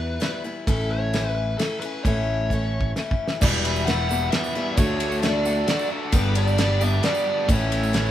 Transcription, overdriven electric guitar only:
3.41 E2 B2 E3 G3 B3 E4
3.64 E3 G3 B3 E4
3.87 E3 G3 B3 E4
4.09 E2 B2 E3 G3 B3 E4
4.31 E3 G3 B3 E4
4.56 E2 B2 E3 G3 B3 E4
4.77 D3 A3 D4 F#4
5.00 A3 D4 F#4
5.23 D3 A3 D4 F#4
5.45 D3 A3 D4 F#4
5.67 D3 A3 D4 F#4
5.90 D3 A3 D4 F#4
6.12 G2 D3 G3 B3 D4 G4
6.35 G3 B3 D4 G4
6.57 G3 B3 D4 G4
6.80 G2 D3 G3 B3 D4 G4
7.02 G3 B3 D4 G4
7.25 G2 D3 G3 B3 D4 G4
7.46 A2 E3 A3 C#4 E4
7.70 A3 C#4 E4
7.93 E3 A3 C#4 E4

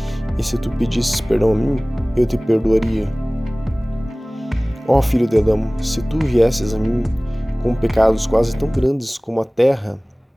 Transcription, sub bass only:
Already playing: D1
0.71 D1
2.62 D1
4.51 A1
4.94 A1
5.36 D1
6.00 D1
7.47 D1

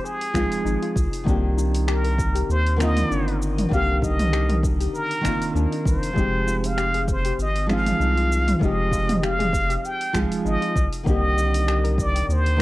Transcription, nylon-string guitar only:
Already playing: F3 G#3 C4 D#4 G4
0.34 F3 G#3 C4 D#4 F4
1.24 D#3 A#3 C4
1.28 D4 G4
2.76 D#3 A#3 C4
2.81 D3 F4
3.69 D#3 A#3 C4
3.73 D3 G4
5.21 D#3 A#3 C4
5.26 D4 F4
6.13 F3 G#3 C4
6.17 D#4 G4
7.67 F3 G#3 C4
7.71 D#4 F4
8.59 F3 G#3 C4
8.63 D#4 G4
10.13 F3 G#3 C4 D#4 F4
11.03 D#3 A#3 C4
11.08 D3 G4
12.57 D#3 A#3

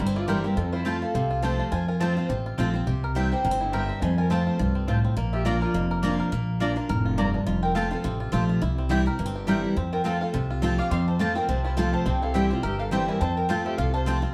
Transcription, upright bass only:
0.00 G1
0.57 F2
1.14 C2
1.72 F2
2.30 A1
2.58 A#1
2.87 C2
3.45 G1
4.02 F2
4.59 C2
5.17 A#1
5.74 F1
6.32 A#1
6.90 F1
7.47 F1
8.05 A1
8.33 A#1
8.62 C2
9.19 G1
9.77 F2
10.34 C2
10.91 F2
11.49 C2
12.06 C2
12.64 G1
13.21 F2
13.78 C2

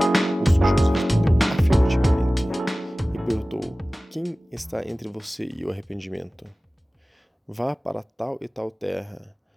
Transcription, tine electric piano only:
Already playing: F#3
0.00 A#3 C#4 E4 G#4
0.61 F#3 A#3 C#4 E4 G#4
1.70 F#3 B3 C#4 E4 A4
2.03 F#3 B3 C#4 E4 A4
2.50 F#3 B3 C#4 E4 G#4
2.60 A4
3.15 F#3 B3 C#4 E4 A4

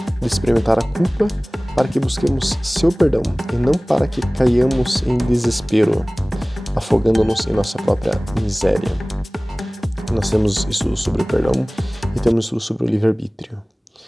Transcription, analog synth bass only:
0.32 G1
0.46 G1
0.81 G1
1.05 G1
1.30 G1
1.69 G1
2.27 G1
2.42 G1
2.76 G1
3.00 G1
3.25 G1
3.64 G1
4.22 G1
4.37 G1
4.71 G1
4.95 G1
5.20 G1
5.59 G1
6.18 G1
6.32 G1
6.66 G1
6.91 G1
7.15 G1
7.54 G1
8.13 G1
8.27 G1
8.61 G1
8.86 G1
9.10 G1
9.49 G1
10.07 G1
10.22 G1
10.56 G1
10.81 G1
11.05 G1
11.44 G1
12.03 G1
12.17 G1

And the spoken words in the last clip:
de experimentar a culpa para que busquemos seu perdão e não para que caiamos em desespero, afogando-nos em nossa própria miséria. Nós temos estudo sobre o perdão e temos estudo sobre o livre-arbítrio.